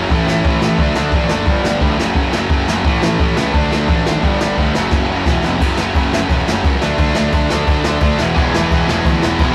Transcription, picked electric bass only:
0, 0, Header, 1, 2, 480
1, 0, Start_track
1, 0, Tempo, 344234
1, 139, Time_signature, 4, 2, 24, 8
1, 13314, End_track
2, 0, Start_track
2, 0, Title_t, "Picked electric bass"
2, 0, Program_c, 0, 34
2, 147, Note_on_c, 0, 33, 101
2, 337, Note_off_c, 0, 33, 0
2, 376, Note_on_c, 0, 33, 81
2, 571, Note_off_c, 0, 33, 0
2, 621, Note_on_c, 0, 33, 88
2, 814, Note_off_c, 0, 33, 0
2, 867, Note_on_c, 0, 33, 91
2, 1058, Note_off_c, 0, 33, 0
2, 1094, Note_on_c, 0, 38, 89
2, 1290, Note_off_c, 0, 38, 0
2, 1341, Note_on_c, 0, 38, 88
2, 1535, Note_off_c, 0, 38, 0
2, 1562, Note_on_c, 0, 33, 84
2, 1763, Note_off_c, 0, 33, 0
2, 1813, Note_on_c, 0, 30, 79
2, 2010, Note_off_c, 0, 30, 0
2, 2049, Note_on_c, 0, 31, 92
2, 2248, Note_off_c, 0, 31, 0
2, 2286, Note_on_c, 0, 31, 84
2, 2487, Note_off_c, 0, 31, 0
2, 2524, Note_on_c, 0, 38, 97
2, 2726, Note_off_c, 0, 38, 0
2, 2771, Note_on_c, 0, 30, 94
2, 2970, Note_off_c, 0, 30, 0
2, 2999, Note_on_c, 0, 30, 93
2, 3203, Note_off_c, 0, 30, 0
2, 3250, Note_on_c, 0, 30, 88
2, 3450, Note_off_c, 0, 30, 0
2, 3486, Note_on_c, 0, 30, 85
2, 3688, Note_off_c, 0, 30, 0
2, 3748, Note_on_c, 0, 30, 86
2, 3941, Note_off_c, 0, 30, 0
2, 3970, Note_on_c, 0, 33, 90
2, 4170, Note_off_c, 0, 33, 0
2, 4212, Note_on_c, 0, 33, 80
2, 4412, Note_off_c, 0, 33, 0
2, 4454, Note_on_c, 0, 33, 93
2, 4653, Note_off_c, 0, 33, 0
2, 4709, Note_on_c, 0, 37, 91
2, 4902, Note_off_c, 0, 37, 0
2, 4935, Note_on_c, 0, 38, 93
2, 5134, Note_off_c, 0, 38, 0
2, 5208, Note_on_c, 0, 38, 82
2, 5393, Note_off_c, 0, 38, 0
2, 5423, Note_on_c, 0, 33, 85
2, 5619, Note_off_c, 0, 33, 0
2, 5676, Note_on_c, 0, 32, 90
2, 5866, Note_off_c, 0, 32, 0
2, 5902, Note_on_c, 0, 31, 98
2, 6098, Note_off_c, 0, 31, 0
2, 6172, Note_on_c, 0, 31, 77
2, 6356, Note_off_c, 0, 31, 0
2, 6388, Note_on_c, 0, 38, 95
2, 6582, Note_off_c, 0, 38, 0
2, 6641, Note_on_c, 0, 30, 91
2, 6830, Note_off_c, 0, 30, 0
2, 6854, Note_on_c, 0, 30, 87
2, 7054, Note_off_c, 0, 30, 0
2, 7114, Note_on_c, 0, 30, 92
2, 7306, Note_off_c, 0, 30, 0
2, 7337, Note_on_c, 0, 28, 85
2, 7535, Note_off_c, 0, 28, 0
2, 7597, Note_on_c, 0, 29, 83
2, 7787, Note_off_c, 0, 29, 0
2, 7820, Note_on_c, 0, 30, 93
2, 7983, Note_off_c, 0, 30, 0
2, 8061, Note_on_c, 0, 30, 81
2, 8224, Note_off_c, 0, 30, 0
2, 8296, Note_on_c, 0, 30, 100
2, 8460, Note_off_c, 0, 30, 0
2, 8538, Note_on_c, 0, 30, 92
2, 8701, Note_off_c, 0, 30, 0
2, 8775, Note_on_c, 0, 28, 83
2, 8939, Note_off_c, 0, 28, 0
2, 9051, Note_on_c, 0, 30, 78
2, 9203, Note_off_c, 0, 30, 0
2, 9258, Note_on_c, 0, 37, 87
2, 9421, Note_off_c, 0, 37, 0
2, 9515, Note_on_c, 0, 38, 87
2, 9672, Note_off_c, 0, 38, 0
2, 9743, Note_on_c, 0, 38, 89
2, 9904, Note_off_c, 0, 38, 0
2, 9992, Note_on_c, 0, 38, 88
2, 10150, Note_off_c, 0, 38, 0
2, 10222, Note_on_c, 0, 38, 97
2, 10383, Note_off_c, 0, 38, 0
2, 10468, Note_on_c, 0, 38, 94
2, 10627, Note_off_c, 0, 38, 0
2, 10696, Note_on_c, 0, 38, 85
2, 10858, Note_off_c, 0, 38, 0
2, 10941, Note_on_c, 0, 38, 89
2, 11102, Note_off_c, 0, 38, 0
2, 11174, Note_on_c, 0, 38, 97
2, 11337, Note_off_c, 0, 38, 0
2, 11422, Note_on_c, 0, 28, 80
2, 11582, Note_off_c, 0, 28, 0
2, 11665, Note_on_c, 0, 28, 97
2, 11823, Note_off_c, 0, 28, 0
2, 11902, Note_on_c, 0, 28, 81
2, 12061, Note_off_c, 0, 28, 0
2, 12148, Note_on_c, 0, 28, 101
2, 12304, Note_off_c, 0, 28, 0
2, 12380, Note_on_c, 0, 28, 96
2, 12539, Note_off_c, 0, 28, 0
2, 12621, Note_on_c, 0, 38, 96
2, 12780, Note_off_c, 0, 38, 0
2, 12857, Note_on_c, 0, 28, 92
2, 13016, Note_off_c, 0, 28, 0
2, 13095, Note_on_c, 0, 28, 92
2, 13255, Note_off_c, 0, 28, 0
2, 13314, End_track
0, 0, End_of_file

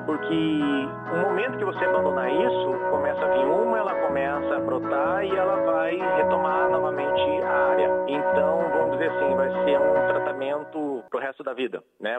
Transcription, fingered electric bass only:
0, 0, Header, 1, 2, 480
1, 0, Start_track
1, 0, Tempo, 470219
1, 1522, Time_signature, 9, 3, 24, 8
1, 11311, End_track
2, 0, Start_track
2, 0, Title_t, "Fingered electric bass"
2, 0, Program_c, 0, 33
2, 0, Note_on_c, 0, 35, 100
2, 134, Note_off_c, 0, 35, 0
2, 329, Note_on_c, 0, 40, 95
2, 625, Note_off_c, 0, 40, 0
2, 822, Note_on_c, 0, 35, 82
2, 1241, Note_off_c, 0, 35, 0
2, 1519, Note_on_c, 0, 35, 97
2, 1815, Note_off_c, 0, 35, 0
2, 2011, Note_on_c, 0, 42, 85
2, 2307, Note_off_c, 0, 42, 0
2, 2502, Note_on_c, 0, 35, 94
2, 2798, Note_off_c, 0, 35, 0
2, 2997, Note_on_c, 0, 42, 81
2, 3699, Note_off_c, 0, 42, 0
2, 3699, Note_on_c, 0, 33, 91
2, 3992, Note_off_c, 0, 33, 0
2, 4178, Note_on_c, 0, 40, 94
2, 4474, Note_off_c, 0, 40, 0
2, 4673, Note_on_c, 0, 33, 94
2, 4967, Note_off_c, 0, 33, 0
2, 5154, Note_on_c, 0, 40, 80
2, 5859, Note_off_c, 0, 40, 0
2, 5859, Note_on_c, 0, 35, 109
2, 6152, Note_off_c, 0, 35, 0
2, 6351, Note_on_c, 0, 42, 79
2, 6643, Note_off_c, 0, 42, 0
2, 6838, Note_on_c, 0, 35, 85
2, 7131, Note_off_c, 0, 35, 0
2, 7318, Note_on_c, 0, 42, 96
2, 8006, Note_off_c, 0, 42, 0
2, 8006, Note_on_c, 0, 35, 94
2, 8302, Note_off_c, 0, 35, 0
2, 8495, Note_on_c, 0, 42, 91
2, 8790, Note_off_c, 0, 42, 0
2, 8990, Note_on_c, 0, 35, 86
2, 9282, Note_off_c, 0, 35, 0
2, 9477, Note_on_c, 0, 42, 80
2, 9890, Note_off_c, 0, 42, 0
2, 10168, Note_on_c, 0, 35, 99
2, 10408, Note_off_c, 0, 35, 0
2, 11311, End_track
0, 0, End_of_file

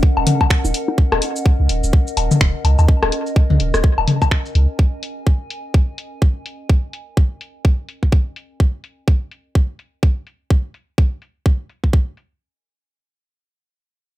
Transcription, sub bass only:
0, 0, Header, 1, 2, 480
1, 0, Start_track
1, 0, Key_signature, -6, "minor"
1, 0, Tempo, 476190
1, 987, Time_signature, 4, 2, 24, 8
1, 14292, End_track
2, 0, Start_track
2, 0, Title_t, "Sub bass"
2, 0, Program_c, 0, 38
2, 170, Note_on_c, 0, 27, 92
2, 249, Note_off_c, 0, 27, 0
2, 648, Note_on_c, 0, 27, 104
2, 728, Note_off_c, 0, 27, 0
2, 1128, Note_on_c, 0, 27, 96
2, 1208, Note_off_c, 0, 27, 0
2, 1609, Note_on_c, 0, 37, 90
2, 1689, Note_off_c, 0, 37, 0
2, 1706, Note_on_c, 0, 27, 88
2, 1822, Note_off_c, 0, 27, 0
2, 1848, Note_on_c, 0, 27, 90
2, 1928, Note_off_c, 0, 27, 0
2, 2186, Note_on_c, 0, 27, 92
2, 2302, Note_off_c, 0, 27, 0
2, 2427, Note_on_c, 0, 27, 98
2, 2543, Note_off_c, 0, 27, 0
2, 2664, Note_on_c, 0, 37, 85
2, 2782, Note_off_c, 0, 37, 0
2, 2808, Note_on_c, 0, 39, 93
2, 2888, Note_off_c, 0, 39, 0
2, 3050, Note_on_c, 0, 27, 94
2, 3129, Note_off_c, 0, 27, 0
2, 3529, Note_on_c, 0, 37, 90
2, 3609, Note_off_c, 0, 37, 0
2, 3626, Note_on_c, 0, 27, 86
2, 3742, Note_off_c, 0, 27, 0
2, 3769, Note_on_c, 0, 27, 89
2, 3848, Note_off_c, 0, 27, 0
2, 4009, Note_on_c, 0, 27, 91
2, 4089, Note_off_c, 0, 27, 0
2, 4587, Note_on_c, 0, 37, 98
2, 4703, Note_off_c, 0, 37, 0
2, 14292, End_track
0, 0, End_of_file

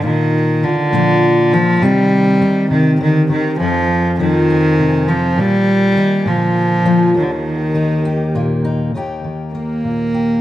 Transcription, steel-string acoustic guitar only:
0, 0, Header, 1, 2, 480
1, 0, Start_track
1, 0, Key_signature, -3, "major"
1, 0, Tempo, 593472
1, 32, Time_signature, 6, 3, 24, 8
1, 8413, End_track
2, 0, Start_track
2, 0, Title_t, "Steel-string acoustic guitar"
2, 0, Program_c, 0, 25
2, 0, Note_on_c, 0, 51, 67
2, 27, Note_on_c, 0, 46, 73
2, 501, Note_off_c, 0, 51, 0
2, 509, Note_off_c, 0, 46, 0
2, 510, Note_on_c, 0, 51, 61
2, 515, Note_on_c, 0, 65, 62
2, 723, Note_off_c, 0, 65, 0
2, 748, Note_on_c, 0, 46, 75
2, 749, Note_off_c, 0, 51, 0
2, 752, Note_on_c, 0, 53, 61
2, 759, Note_on_c, 0, 58, 62
2, 762, Note_on_c, 0, 62, 62
2, 769, Note_on_c, 0, 65, 69
2, 1219, Note_off_c, 0, 53, 0
2, 1229, Note_on_c, 0, 53, 69
2, 1230, Note_off_c, 0, 62, 0
2, 1240, Note_on_c, 0, 62, 63
2, 1441, Note_off_c, 0, 53, 0
2, 1445, Note_off_c, 0, 58, 0
2, 1446, Note_off_c, 0, 62, 0
2, 1468, Note_off_c, 0, 46, 0
2, 1471, Note_on_c, 0, 48, 76
2, 1476, Note_on_c, 0, 51, 57
2, 1479, Note_off_c, 0, 65, 0
2, 1480, Note_on_c, 0, 60, 63
2, 1486, Note_on_c, 0, 63, 61
2, 1493, Note_on_c, 0, 67, 62
2, 1940, Note_off_c, 0, 51, 0
2, 1946, Note_off_c, 0, 63, 0
2, 1949, Note_on_c, 0, 51, 58
2, 1950, Note_off_c, 0, 48, 0
2, 1956, Note_on_c, 0, 63, 58
2, 2186, Note_on_c, 0, 48, 66
2, 2427, Note_off_c, 0, 48, 0
2, 2430, Note_on_c, 0, 50, 73
2, 2653, Note_off_c, 0, 51, 0
2, 2663, Note_on_c, 0, 51, 67
2, 2669, Note_off_c, 0, 50, 0
2, 2883, Note_off_c, 0, 63, 0
2, 2885, Note_off_c, 0, 60, 0
2, 2891, Note_off_c, 0, 67, 0
2, 2906, Note_off_c, 0, 51, 0
2, 2910, Note_on_c, 0, 41, 73
2, 3390, Note_on_c, 0, 53, 63
2, 3398, Note_on_c, 0, 60, 58
2, 3640, Note_on_c, 0, 68, 66
2, 3875, Note_on_c, 0, 48, 70
2, 4105, Note_off_c, 0, 60, 0
2, 4115, Note_on_c, 0, 60, 61
2, 4320, Note_off_c, 0, 41, 0
2, 4320, Note_off_c, 0, 53, 0
2, 4323, Note_off_c, 0, 48, 0
2, 4325, Note_off_c, 0, 68, 0
2, 4348, Note_on_c, 0, 46, 77
2, 4352, Note_off_c, 0, 60, 0
2, 4824, Note_on_c, 0, 51, 66
2, 4828, Note_off_c, 0, 46, 0
2, 4831, Note_on_c, 0, 63, 62
2, 5041, Note_off_c, 0, 63, 0
2, 5061, Note_on_c, 0, 46, 73
2, 5066, Note_off_c, 0, 51, 0
2, 5542, Note_on_c, 0, 53, 77
2, 5546, Note_on_c, 0, 62, 67
2, 5757, Note_off_c, 0, 53, 0
2, 5759, Note_off_c, 0, 62, 0
2, 5776, Note_on_c, 0, 39, 73
2, 5785, Note_off_c, 0, 46, 0
2, 6264, Note_on_c, 0, 51, 65
2, 6269, Note_on_c, 0, 63, 57
2, 6512, Note_on_c, 0, 67, 68
2, 6752, Note_on_c, 0, 46, 72
2, 6757, Note_on_c, 0, 58, 66
2, 6982, Note_off_c, 0, 63, 0
2, 6992, Note_on_c, 0, 63, 61
2, 7204, Note_off_c, 0, 63, 0
2, 7204, Note_off_c, 0, 67, 0
2, 7206, Note_off_c, 0, 58, 0
2, 7223, Note_off_c, 0, 39, 0
2, 7231, Note_off_c, 0, 51, 0
2, 7232, Note_on_c, 0, 39, 52
2, 7233, Note_off_c, 0, 46, 0
2, 7240, Note_on_c, 0, 51, 40
2, 7245, Note_on_c, 0, 58, 45
2, 7250, Note_on_c, 0, 63, 46
2, 7257, Note_on_c, 0, 67, 46
2, 7472, Note_off_c, 0, 51, 0
2, 7475, Note_on_c, 0, 51, 47
2, 7712, Note_off_c, 0, 58, 0
2, 7722, Note_on_c, 0, 58, 42
2, 7957, Note_on_c, 0, 46, 46
2, 8194, Note_off_c, 0, 67, 0
2, 8203, Note_on_c, 0, 67, 50
2, 8413, Note_off_c, 0, 39, 0
2, 8413, Note_off_c, 0, 46, 0
2, 8413, Note_off_c, 0, 51, 0
2, 8413, Note_off_c, 0, 58, 0
2, 8413, Note_off_c, 0, 63, 0
2, 8413, Note_off_c, 0, 67, 0
2, 8413, End_track
0, 0, End_of_file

